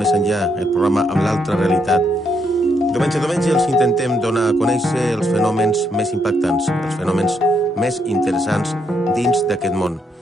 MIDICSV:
0, 0, Header, 1, 5, 480
1, 0, Start_track
1, 0, Key_signature, 6, "major"
1, 0, Tempo, 368098
1, 63, Time_signature, 5, 2, 24, 8
1, 12865, End_track
2, 0, Start_track
2, 0, Title_t, "Celesta"
2, 0, Program_c, 0, 8
2, 6061, Note_on_c, 0, 80, 58
2, 6374, Note_off_c, 0, 80, 0
2, 8462, Note_on_c, 0, 80, 52
2, 8774, Note_off_c, 0, 80, 0
2, 10862, Note_on_c, 0, 80, 58
2, 11174, Note_off_c, 0, 80, 0
2, 12865, End_track
3, 0, Start_track
3, 0, Title_t, "Marimba"
3, 0, Program_c, 1, 12
3, 59, Note_on_c, 1, 78, 76
3, 373, Note_off_c, 1, 78, 0
3, 536, Note_on_c, 1, 77, 59
3, 852, Note_off_c, 1, 77, 0
3, 1256, Note_on_c, 1, 77, 58
3, 1572, Note_off_c, 1, 77, 0
3, 2215, Note_on_c, 1, 78, 66
3, 2443, Note_off_c, 1, 78, 0
3, 2459, Note_on_c, 1, 78, 73
3, 2773, Note_off_c, 1, 78, 0
3, 2942, Note_on_c, 1, 77, 56
3, 3254, Note_off_c, 1, 77, 0
3, 3664, Note_on_c, 1, 77, 54
3, 3975, Note_off_c, 1, 77, 0
3, 4626, Note_on_c, 1, 78, 71
3, 4847, Note_off_c, 1, 78, 0
3, 4862, Note_on_c, 1, 78, 75
3, 5174, Note_off_c, 1, 78, 0
3, 5340, Note_on_c, 1, 77, 54
3, 5653, Note_off_c, 1, 77, 0
3, 6053, Note_on_c, 1, 77, 55
3, 6371, Note_off_c, 1, 77, 0
3, 7025, Note_on_c, 1, 78, 60
3, 7248, Note_off_c, 1, 78, 0
3, 7264, Note_on_c, 1, 78, 67
3, 7575, Note_off_c, 1, 78, 0
3, 7747, Note_on_c, 1, 77, 58
3, 8056, Note_off_c, 1, 77, 0
3, 8474, Note_on_c, 1, 77, 53
3, 8778, Note_off_c, 1, 77, 0
3, 9427, Note_on_c, 1, 78, 56
3, 9649, Note_off_c, 1, 78, 0
3, 9665, Note_on_c, 1, 78, 71
3, 9975, Note_off_c, 1, 78, 0
3, 10137, Note_on_c, 1, 77, 54
3, 10452, Note_off_c, 1, 77, 0
3, 10622, Note_on_c, 1, 78, 52
3, 10860, Note_on_c, 1, 77, 46
3, 10934, Note_off_c, 1, 78, 0
3, 11174, Note_off_c, 1, 77, 0
3, 11822, Note_on_c, 1, 78, 58
3, 12043, Note_off_c, 1, 78, 0
3, 12059, Note_on_c, 1, 78, 73
3, 12373, Note_off_c, 1, 78, 0
3, 12541, Note_on_c, 1, 77, 54
3, 12854, Note_off_c, 1, 77, 0
3, 12865, End_track
4, 0, Start_track
4, 0, Title_t, "Vibraphone"
4, 0, Program_c, 2, 11
4, 59, Note_on_c, 2, 68, 80
4, 373, Note_off_c, 2, 68, 0
4, 542, Note_on_c, 2, 66, 55
4, 784, Note_on_c, 2, 65, 78
4, 854, Note_off_c, 2, 66, 0
4, 1022, Note_on_c, 2, 61, 62
4, 1095, Note_off_c, 2, 65, 0
4, 1334, Note_off_c, 2, 61, 0
4, 1982, Note_on_c, 2, 70, 54
4, 2295, Note_off_c, 2, 70, 0
4, 2464, Note_on_c, 2, 68, 84
4, 2775, Note_off_c, 2, 68, 0
4, 2941, Note_on_c, 2, 66, 63
4, 3182, Note_on_c, 2, 65, 80
4, 3254, Note_off_c, 2, 66, 0
4, 3425, Note_on_c, 2, 61, 59
4, 3494, Note_off_c, 2, 65, 0
4, 3735, Note_off_c, 2, 61, 0
4, 4381, Note_on_c, 2, 70, 53
4, 4694, Note_off_c, 2, 70, 0
4, 4858, Note_on_c, 2, 68, 87
4, 5173, Note_off_c, 2, 68, 0
4, 5341, Note_on_c, 2, 66, 53
4, 5582, Note_on_c, 2, 65, 75
4, 5654, Note_off_c, 2, 66, 0
4, 5821, Note_on_c, 2, 61, 58
4, 5894, Note_off_c, 2, 65, 0
4, 6134, Note_off_c, 2, 61, 0
4, 6785, Note_on_c, 2, 70, 54
4, 7095, Note_off_c, 2, 70, 0
4, 7262, Note_on_c, 2, 68, 81
4, 7574, Note_off_c, 2, 68, 0
4, 7745, Note_on_c, 2, 66, 56
4, 7984, Note_on_c, 2, 65, 72
4, 8055, Note_off_c, 2, 66, 0
4, 8223, Note_on_c, 2, 61, 57
4, 8295, Note_off_c, 2, 65, 0
4, 8535, Note_off_c, 2, 61, 0
4, 9186, Note_on_c, 2, 70, 48
4, 9496, Note_off_c, 2, 70, 0
4, 9661, Note_on_c, 2, 68, 81
4, 9974, Note_off_c, 2, 68, 0
4, 10146, Note_on_c, 2, 66, 53
4, 10383, Note_on_c, 2, 65, 65
4, 10456, Note_off_c, 2, 66, 0
4, 10625, Note_on_c, 2, 61, 57
4, 10695, Note_off_c, 2, 65, 0
4, 10935, Note_off_c, 2, 61, 0
4, 11585, Note_on_c, 2, 70, 50
4, 11895, Note_off_c, 2, 70, 0
4, 12063, Note_on_c, 2, 68, 78
4, 12375, Note_off_c, 2, 68, 0
4, 12543, Note_on_c, 2, 66, 57
4, 12779, Note_on_c, 2, 65, 64
4, 12855, Note_off_c, 2, 66, 0
4, 12865, Note_off_c, 2, 65, 0
4, 12865, End_track
5, 0, Start_track
5, 0, Title_t, "Grand piano"
5, 0, Program_c, 3, 0
5, 1504, Note_on_c, 3, 51, 72
5, 1815, Note_off_c, 3, 51, 0
5, 1987, Note_on_c, 3, 53, 64
5, 2296, Note_off_c, 3, 53, 0
5, 3905, Note_on_c, 3, 51, 75
5, 4215, Note_off_c, 3, 51, 0
5, 4387, Note_on_c, 3, 53, 63
5, 4696, Note_off_c, 3, 53, 0
5, 6310, Note_on_c, 3, 51, 67
5, 6617, Note_off_c, 3, 51, 0
5, 6786, Note_on_c, 3, 53, 55
5, 7096, Note_off_c, 3, 53, 0
5, 8705, Note_on_c, 3, 51, 70
5, 9015, Note_off_c, 3, 51, 0
5, 9192, Note_on_c, 3, 53, 53
5, 9498, Note_off_c, 3, 53, 0
5, 11102, Note_on_c, 3, 51, 67
5, 11414, Note_off_c, 3, 51, 0
5, 11586, Note_on_c, 3, 53, 52
5, 11896, Note_off_c, 3, 53, 0
5, 12865, End_track
0, 0, End_of_file